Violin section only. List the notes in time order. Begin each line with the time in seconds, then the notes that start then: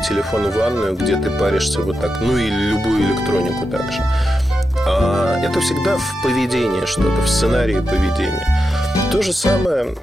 Already playing: E5
0.24 E5
0.50 D5
0.74 C5
0.98 D5
1.11 F#5
1.24 D5
1.49 A4
1.74 B4
1.92 E5
1.99 D5
2.48 F#5
2.99 G5
3.49 G5
3.75 E5
4.25 E5
4.49 C5
4.75 C5
4.99 C5
5.12 E5
5.24 F5
5.49 A5
5.75 A5
5.99 A5
6.48 A4
6.97 A4
7.47 C#5
7.73 D5
7.85 D5
8.20 F#5
8.71 D5
8.95 B4 D5 G5
9.44 B4 D5 G5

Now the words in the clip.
телефон в ванную, где ты паришься вот так. Ну, или любую электронику также. А это всегда в поведении что-то, в сценарии поведения. То же самое,